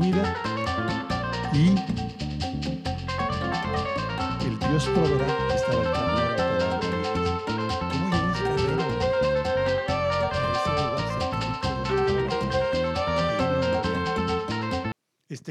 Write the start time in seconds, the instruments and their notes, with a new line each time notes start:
0.01 low conga, low agogo, shekere
0.12 fingered electric bass F2, steel-string acoustic guitar A3, clean electric guitar G#4, high conga, shekere
0.23 clean electric guitar A4, low agogo, shekere
0.35 clean electric guitar A#4, shekere
0.44 fingered electric bass A2, steel-string acoustic guitar D4, clean electric guitar C5, shekere
0.57 clean electric guitar C#5, shekere
0.66 steel-string acoustic guitar C4, clean electric guitar D5, low agogo, shekere
0.78 fingered electric bass A2, clean electric guitar F4
0.88 steel-string acoustic guitar C4, clean electric guitar A4, high conga, low conga, shekere
1.00 muted clean electric guitar stroke
1.10 fingered electric bass A#1, steel-string acoustic guitar C4, clean electric guitar D5, low agogo, shekere
1.24 clean electric guitar C5
1.33 clean electric guitar A#4, shekere
1.43 steel-string acoustic guitar A#3, muted clean electric guitar stroke, low agogo, shekere
1.54 fingered electric bass A#1, high conga, shekere
1.65 steel-string acoustic guitar C4, high conga
1.76 low agogo, shekere
1.87 fingered electric bass A#1, steel-string acoustic guitar A#3, high conga, shekere
1.96 low agogo, shekere
2.09 shekere
2.20 fingered electric bass D2, steel-string acoustic guitar D4, shekere
2.30 shekere
2.40 steel-string acoustic guitar C4, low agogo, shekere
2.53 fingered electric bass D2
2.62 steel-string acoustic guitar C4, high conga, low conga, shekere
2.85 fingered electric bass F1, steel-string acoustic guitar C4, muted clean electric guitar stroke, low agogo, shekere
2.98 shekere
3.08 clean electric guitar C5, shekere
3.19 steel-string acoustic guitar A#3, clean electric guitar C#5, low agogo, shekere
3.30 fingered electric bass F1, clean electric guitar D5, high conga, shekere
3.41 steel-string acoustic guitar C4, clean electric guitar F4, high conga, shekere
3.52 clean electric guitar A4, low conga, low agogo, shekere
3.63 fingered electric bass F1, steel-string acoustic guitar A3, clean electric guitar C5, high conga
3.73 clean electric guitar D5, low agogo, shekere
3.85 clean electric guitar C#5, shekere
3.96 fingered electric bass A1, steel-string acoustic guitar D4, clean electric guitar C5, shekere
4.09 clean electric guitar A#4, shekere
4.18 steel-string acoustic guitar C4, clean electric guitar A4, low agogo, shekere
4.29 fingered electric bass A#1, shekere
4.39 steel-string acoustic guitar C4, high conga, low conga, shekere
4.61 fingered electric bass C2, steel-string acoustic guitar C4, clean electric guitar C5, low agogo, shekere
4.83 viola G4, clean electric guitar A4, shekere
4.95 steel-string acoustic guitar A#3, low agogo, shekere
5.05 fingered electric bass C2, clean electric guitar G4, shekere
5.19 steel-string acoustic guitar C4, clean electric guitar A#4
5.28 viola A#4, clean electric guitar C5, low agogo, shekere
5.39 fingered electric bass C2, shekere
5.49 viola C5, muted clean electric guitar stroke, low agogo, shekere
5.62 clean electric guitar A#4, shekere
5.71 fingered electric bass E2, steel-string acoustic guitar D4, clean electric guitar C5, shekere
5.83 clean electric guitar A4, shekere
5.93 steel-string acoustic guitar C4, viola D5, low agogo, shekere
6.06 fingered electric bass E2, clean electric guitar A#4
6.16 clean electric guitar G4, shekere
6.29 clean electric guitar G4
6.37 fingered electric bass F2, steel-string acoustic guitar C4, clean electric guitar A4, viola C5, low agogo, shekere
6.59 clean electric guitar A#4, shekere
6.70 steel-string acoustic guitar A#3, low agogo, shekere
6.82 fingered electric bass F2, viola A4, clean electric guitar C5, shekere
6.92 steel-string acoustic guitar C4, clean electric guitar C5
7.04 low agogo, shekere
7.15 fingered electric bass F2, steel-string acoustic guitar A3, clean electric guitar A4, shekere
7.25 low agogo, shekere
7.39 shekere
7.47 fingered electric bass A2, steel-string acoustic guitar D4, clean electric guitar A#4, shekere
7.58 clean electric guitar C5, shekere
7.69 steel-string acoustic guitar C4, low agogo, shekere
7.81 fingered electric bass F2, clean electric guitar A4
7.90 steel-string acoustic guitar C4, clean electric guitar A4, shekere
8.12 fingered electric bass A#1, steel-string acoustic guitar C4, clean electric guitar D5, low agogo, shekere
8.35 viola G4, clean electric guitar A#4, shekere
8.45 steel-string acoustic guitar A#3, low agogo
8.56 fingered electric bass A#1, clean electric guitar A4, shekere
8.68 steel-string acoustic guitar C4, clean electric guitar A#4
8.78 viola A#4, clean electric guitar C5, low agogo, shekere
8.89 fingered electric bass A#1, steel-string acoustic guitar A#3, shekere
9.00 clean electric guitar C5, viola C5, low agogo, shekere
9.13 clean electric guitar A#4, shekere
9.21 fingered electric bass D2, steel-string acoustic guitar D4, clean electric guitar C5, shekere
9.35 clean electric guitar A4, shekere
9.45 steel-string acoustic guitar C4, viola C5, low agogo, shekere
9.55 fingered electric bass F#1, clean electric guitar A#4
9.66 steel-string acoustic guitar C4, clean electric guitar G4, shekere
9.78 clean electric guitar G4
9.88 fingered electric bass F1, steel-string acoustic guitar C4, clean electric guitar A4, viola D5, low agogo, shekere
10.10 clean electric guitar A#4, shekere
10.20 steel-string acoustic guitar A#3, low agogo
10.31 fingered electric bass F1, clean electric guitar C5, viola D5, shekere
10.44 steel-string acoustic guitar C4, clean electric guitar C5
10.54 low agogo, shekere
10.65 fingered electric bass F1, steel-string acoustic guitar A3, clean electric guitar A4, shekere
10.77 low agogo, shekere
10.97 fingered electric bass A1, steel-string acoustic guitar D4, clean electric guitar A#4, shekere
11.10 clean electric guitar C5
11.20 steel-string acoustic guitar C4, low agogo, shekere
11.31 fingered electric bass A1, clean electric guitar A4, shekere
11.41 steel-string acoustic guitar C4, clean electric guitar A4, shekere
11.53 shekere
11.63 fingered electric bass C2, steel-string acoustic guitar C4, clean electric guitar C5, low agogo, shekere
11.85 clean electric guitar A4, shekere
11.89 viola G4
11.97 steel-string acoustic guitar A#3, low agogo, shekere
12.07 fingered electric bass C2, clean electric guitar G4, high conga, shekere
12.18 steel-string acoustic guitar E4, clean electric guitar A#4, high conga
12.28 viola A#4, clean electric guitar C5, low conga, low agogo, shekere
12.41 fingered electric bass C2, steel-string acoustic guitar A#3, high conga, shekere
12.50 clean electric guitar C5, viola C5, low agogo, shekere
12.62 clean electric guitar A#4, shekere
12.73 fingered electric bass E2, steel-string acoustic guitar D4, clean electric guitar C5, shekere
12.84 clean electric guitar A4, shekere
12.95 steel-string acoustic guitar C4, viola D5, low agogo, shekere
13.07 fingered electric bass E2, clean electric guitar A#4
13.16 steel-string acoustic guitar C4, clean electric guitar G4, low conga, shekere
13.29 clean electric guitar G4
13.39 fingered electric bass F2, steel-string acoustic guitar C4, clean electric guitar A4, viola C5, low agogo, shekere
13.62 clean electric guitar A#4, shekere
13.73 steel-string acoustic guitar A#3, low agogo, shekere
13.83 fingered electric bass F2, viola A4, clean electric guitar C5, high conga, shekere
13.95 steel-string acoustic guitar C4, clean electric guitar C5, high conga
14.06 low conga, low agogo, shekere
14.16 fingered electric bass F2, steel-string acoustic guitar A3, clean electric guitar A4, high conga, shekere
14.28 low agogo, shekere
14.39 shekere
14.48 fingered electric bass A2, steel-string acoustic guitar D4, clean electric guitar A#4, shekere
14.61 clean electric guitar C5, shekere
14.71 steel-string acoustic guitar C4, low agogo, shekere
14.85 fingered electric bass A2, clean electric guitar A4